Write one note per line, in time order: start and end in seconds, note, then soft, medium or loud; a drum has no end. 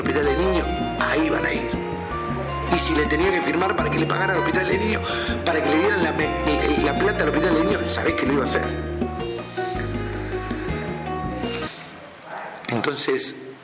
0.00 0.18 F2 medium
0.00 0.23 D#4 medium
0.04 0.23 C3 medium
0.04 0.23 D#3 medium
0.04 0.23 A3 medium
0.04 0.23 C4 medium
0.04 0.22 F4 medium
0.04 0.23 F5 medium
0.04 high conga medium
0.23 0.76 C2 medium
0.23 0.41 A3 soft
0.23 0.60 C4 medium
0.23 0.42 C4 medium
0.23 0.41 F4 medium
0.23 0.41 G5 medium
0.23 high conga soft
0.42 0.60 D#5 medium
0.42 muted nylon-string guitar stroke medium
0.42 high conga soft
0.60 0.79 A3 soft
0.60 0.79 C4 soft
0.60 0.97 D#4 medium
0.60 0.79 F4 soft
0.60 1.01 F5 loud
0.60 high conga soft
0.79 1.67 A#1 medium
0.79 1.16 C3 medium
0.79 1.16 D#3 medium
0.79 1.17 A3 medium
0.79 1.17 C4 medium
0.79 1.17 F4 medium
0.79 high conga medium
0.98 1.35 G#4 medium
0.98 1.20 D#5 medium
0.98 high conga medium
1.17 1.35 F3 medium
1.17 1.35 G#3 medium
1.17 1.36 D4 medium
1.17 1.34 F4 medium
1.17 1.36 D5 medium
1.17 high conga soft
1.36 1.54 G#3 soft
1.36 1.54 D4 soft
1.36 1.54 F4 soft
1.36 1.54 B4 medium
1.36 1.72 D5 medium
1.36 high conga soft
1.54 1.72 F3 medium
1.54 1.73 G#3 medium
1.54 1.73 D4 medium
1.54 1.72 F4 medium
1.54 2.26 A#4 medium
1.54 high conga loud
1.73 2.08 F2 medium
1.73 1.91 G#3 soft
1.73 1.92 D4 soft
1.73 1.91 F4 soft
1.73 2.10 G#4 medium
1.73 high conga medium
1.73 low conga medium
1.92 muted nylon-string guitar stroke medium
1.92 high conga soft
1.92 low conga medium
2.10 2.28 D#2 medium
2.10 2.29 G#3 soft
2.10 2.29 D4 soft
2.10 2.28 F4 soft
2.10 2.47 D5 medium
2.10 high conga soft
2.28 3.17 C#2 medium
2.28 2.66 F3 medium
2.28 2.66 G#3 medium
2.28 2.67 D4 medium
2.28 2.67 F4 medium
2.28 high conga medium
2.48 2.66 F4 medium
2.67 2.85 C#3 medium
2.67 2.85 F3 medium
2.67 2.85 G#3 medium
2.67 2.85 C#4 medium
2.67 2.83 F4 medium
2.67 2.85 F5 medium
2.67 high bongo medium
2.67 high conga soft
2.85 3.03 G#3 soft
2.85 3.03 C#4 soft
2.85 3.03 F4 medium
2.85 3.22 F4 medium
2.85 3.07 F#5 medium
2.85 high conga soft
3.03 3.22 C#3 medium
3.03 3.22 F3 medium
3.03 3.22 G#3 medium
3.03 3.22 C#4 medium
3.03 3.21 F4 medium
3.03 3.24 F5 medium
3.03 high bongo medium
3.03 high conga loud
3.22 3.75 F2 medium
3.22 3.41 G#3 soft
3.22 3.59 C#4 medium
3.22 3.41 C#4 soft
3.22 3.41 F4 medium
3.22 3.45 G#5 loud
3.22 high bongo soft
3.22 high conga soft
3.41 3.61 F5 medium
3.41 muted nylon-string guitar stroke medium
3.41 high bongo medium
3.41 high conga soft
3.59 3.78 G#3 soft
3.59 3.78 C#4 soft
3.59 3.78 F4 medium
3.59 3.97 F4 medium
3.59 high bongo soft
3.59 high conga soft
3.78 4.66 D2 medium
3.78 4.15 C#3 medium
3.78 4.15 F3 medium
3.78 4.16 G#3 medium
3.78 4.16 C#4 medium
3.78 4.16 F4 medium
3.78 high bongo medium
3.78 low bongo medium
3.78 high conga medium
3.97 4.34 A#4 medium
3.97 high bongo soft
3.97 high conga medium
4.16 4.34 D3 medium
4.16 4.34 A#3 medium
4.16 4.35 D4 medium
4.16 4.33 F4 medium
4.16 4.34 A#5 medium
4.16 high bongo medium
4.16 high conga soft
4.34 4.52 A#3 soft
4.34 4.53 D4 soft
4.34 4.53 F4 medium
4.34 4.71 D5 medium
4.34 4.53 B5 loud
4.34 high bongo soft
4.34 high conga soft
4.53 4.71 D3 medium
4.53 4.72 A#3 medium
4.53 4.71 D4 medium
4.53 4.70 F4 medium
4.53 4.71 G#5 medium
4.53 high bongo medium
4.53 high conga medium
4.71 5.07 F2 medium
4.71 4.90 A#3 soft
4.71 4.90 D4 soft
4.71 4.90 F4 soft
4.71 5.08 A#4 medium
4.71 4.90 A#5 medium
4.71 high conga medium
4.71 low conga medium
4.91 5.08 F5 medium
4.91 high bongo medium
4.91 high conga soft
5.09 5.27 D#2 medium
5.09 5.27 A#3 soft
5.09 5.28 D4 soft
5.09 5.27 F4 medium
5.09 5.46 D5 medium
5.09 high bongo soft
5.09 high conga soft
5.28 6.16 F2 medium
5.28 5.65 D3 medium
5.28 5.65 A#3 medium
5.28 5.65 D4 medium
5.28 5.66 F4 medium
5.28 high bongo medium
5.28 low bongo medium
5.28 high conga medium
5.46 5.65 D#4 medium
5.46 high bongo soft
5.65 5.83 C3 medium
5.65 5.83 D#3 medium
5.65 5.84 A3 medium
5.65 5.84 C4 medium
5.65 5.83 C4 medium
5.65 5.82 F4 medium
5.65 5.87 G5 loud
5.65 high bongo medium
5.65 high conga soft
5.84 6.02 A3 soft
5.84 6.03 C4 soft
5.84 6.21 D#4 medium
5.84 6.02 F4 soft
5.84 6.22 A5 loud
5.84 high conga soft
6.02 6.21 C3 medium
6.02 6.21 D#3 medium
6.02 6.21 A3 medium
6.02 6.20 C4 medium
6.02 6.19 F4 medium
6.02 high bongo medium
6.02 high conga medium
6.21 6.73 C2 medium
6.21 6.39 A3 soft
6.21 6.58 C4 medium
6.21 6.39 C4 medium
6.21 6.39 F4 medium
6.21 6.39 F5 loud
6.21 high bongo soft
6.21 high conga soft
6.40 6.62 F5 loud
6.40 muted nylon-string guitar stroke medium
6.40 high bongo medium
6.40 high conga soft
6.59 6.78 A3 soft
6.59 6.77 C4 soft
6.59 6.95 D#4 medium
6.59 6.77 F4 medium
6.59 6.80 G5 loud
6.59 high bongo soft
6.59 high conga soft
6.77 7.65 A#1 medium
6.77 7.14 C3 medium
6.77 7.14 D#3 medium
6.77 7.15 A3 medium
6.77 7.15 C4 medium
6.77 7.15 F4 medium
6.77 7.18 F5 medium
6.77 high bongo medium
6.77 low bongo medium
6.77 high conga medium
6.96 7.32 A#4 medium
6.96 high bongo soft
6.96 high conga medium
7.15 7.33 D3 medium
7.15 7.33 A#3 medium
7.15 7.33 D4 medium
7.15 7.32 F4 medium
7.15 8.28 D5 medium
7.15 high bongo medium
7.15 high conga soft
7.33 7.51 A#3 soft
7.33 7.52 D4 soft
7.33 7.51 F4 soft
7.33 7.70 D5 medium
7.33 high bongo soft
7.33 high conga soft
7.52 7.70 D3 medium
7.52 7.70 A#3 medium
7.52 7.70 D4 medium
7.52 7.69 F4 medium
7.52 high bongo medium
7.52 high conga loud
7.70 8.05 F2 medium
7.70 7.88 A#3 soft
7.70 7.89 D4 soft
7.70 7.89 F4 soft
7.70 8.07 A#4 medium
7.70 high bongo medium
7.70 high conga medium
7.70 low conga medium
7.89 muted nylon-string guitar stroke medium
7.89 high conga soft
8.07 8.25 F2 medium
8.07 8.26 A#3 soft
8.07 8.26 D4 soft
8.07 8.26 F4 medium
8.07 8.44 D5 medium
8.07 low bongo medium
8.07 high conga soft
8.26 9.14 D#2 medium
8.26 8.63 D3 medium
8.26 8.64 A#3 medium
8.26 8.64 D4 medium
8.26 8.64 F4 medium
8.26 low bongo loud
8.26 high conga medium
8.45 8.63 F#4 medium
8.45 low bongo medium
8.64 8.82 D#3 medium
8.64 8.82 F#3 medium
8.64 8.82 A#3 medium
8.64 9.00 D#4 medium
8.64 8.81 F4 medium
8.64 high bongo medium
8.64 high conga soft
8.82 9.00 F#3 soft
8.82 9.01 A#3 soft
8.82 9.00 F4 soft
8.82 high bongo soft
8.82 high conga soft
9.01 9.19 D#3 medium
9.01 9.19 F#3 medium
9.01 9.19 A#3 medium
9.01 9.18 F4 medium
9.01 9.19 F#4 medium
9.01 high bongo medium
9.01 high conga loud
9.19 9.72 A#1 medium
9.19 9.37 F#3 soft
9.19 9.38 A#3 soft
9.19 9.37 F4 medium
9.19 9.38 A#4 medium
9.19 high conga soft
9.38 9.57 D#5 medium
9.38 muted nylon-string guitar stroke medium
9.38 high bongo medium
9.38 high conga soft
9.56 9.74 F#3 soft
9.56 9.75 A#3 soft
9.56 9.75 F4 soft
9.56 9.75 F#4 medium
9.56 high bongo soft
9.56 high conga soft
9.75 10.63 G#1 medium
9.75 10.11 D#3 medium
9.75 10.12 F#3 medium
9.75 10.13 A#3 medium
9.75 10.13 F4 medium
9.75 9.94 D#5 medium
9.75 high bongo soft
9.75 low bongo medium
9.75 high conga soft
9.94 10.30 G#4 medium
9.94 high bongo soft
9.94 high conga medium
10.13 10.31 D#3 medium
10.13 10.31 F#3 medium
10.13 10.31 B3 medium
10.13 10.32 D#4 medium
10.13 10.30 G#4 medium
10.13 high bongo medium
10.13 high conga soft
10.31 10.50 B3 soft
10.31 10.50 D#4 soft
10.31 10.68 F#4 medium
10.31 10.49 G#4 medium
10.31 high bongo soft
10.31 high conga soft
10.50 10.68 D#3 medium
10.50 10.68 F#3 medium
10.50 10.69 B3 medium
10.50 10.68 D#4 medium
10.50 10.67 G#4 medium
10.50 high bongo medium
10.50 high conga loud
10.68 11.20 D#2 medium
10.68 10.87 B3 soft
10.68 10.87 D#4 soft
10.68 10.87 G#4 medium
10.68 11.05 G#4 medium
10.68 high conga soft
10.68 low conga medium
10.87 muted nylon-string guitar stroke medium
10.87 high bongo medium
10.87 high conga soft
10.87 low conga medium
11.06 11.25 B3 soft
11.06 11.24 D#4 soft
11.06 11.42 F#4 medium
11.06 11.24 G#4 medium
11.06 high bongo soft
11.06 high conga soft
11.24 11.67 B1 medium
11.24 11.61 D#3 medium
11.24 11.62 F#3 medium
11.24 11.62 B3 medium
11.24 11.62 D#4 medium
11.24 11.62 G#4 medium
11.24 high bongo soft
11.24 low bongo medium
11.24 high conga soft
11.43 11.61 A#4 medium
11.43 high bongo soft
11.43 high conga medium
11.62 11.67 B2 medium
11.62 11.67 D#3 medium
11.62 11.67 A#3 medium
11.62 11.67 B3 medium
11.62 11.67 D#4 medium
11.62 11.67 F#4 medium
11.62 high bongo medium
11.62 high conga soft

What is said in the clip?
hospital de niños, ahí van a ir. Y si le tenía que firmar para que le pagara al hospital de niños, para que le dieran la, plata al hospital de niños, sabés que lo iba a hacer. Entonces,